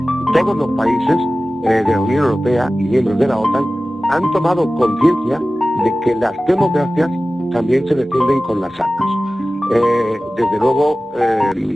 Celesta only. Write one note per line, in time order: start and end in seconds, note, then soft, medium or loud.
0.08 0.28 D6 medium
0.27 0.83 C6 medium
0.86 1.05 A#5 medium
1.07 1.68 A5 medium
1.66 1.75 G5 medium
1.86 3.48 A5 medium
3.44 3.99 C6 medium
4.04 4.12 A#5 medium
4.23 4.84 C6 medium
4.82 5.00 D6 medium
5.01 5.62 C6 medium
5.61 5.81 A#5 medium
5.79 6.35 A5 medium
6.38 6.59 F#5 medium
6.58 8.16 A5 medium
8.12 8.19 D6 medium
8.20 8.76 C6 medium
8.82 9.02 A#5 medium
9.01 9.63 C6 medium
9.62 9.82 D6 medium
9.83 10.43 C6 medium
10.42 10.51 A#5 medium
10.61 11.17 A5 medium
11.21 11.41 G5 medium
11.40 11.52 A#5 medium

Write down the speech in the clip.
Y todos los países eh, de la Unión Europea y miembros de la OTAN han tomado conciencia de que las democracias también se defienden con las armas. Eh, desde luego, eh,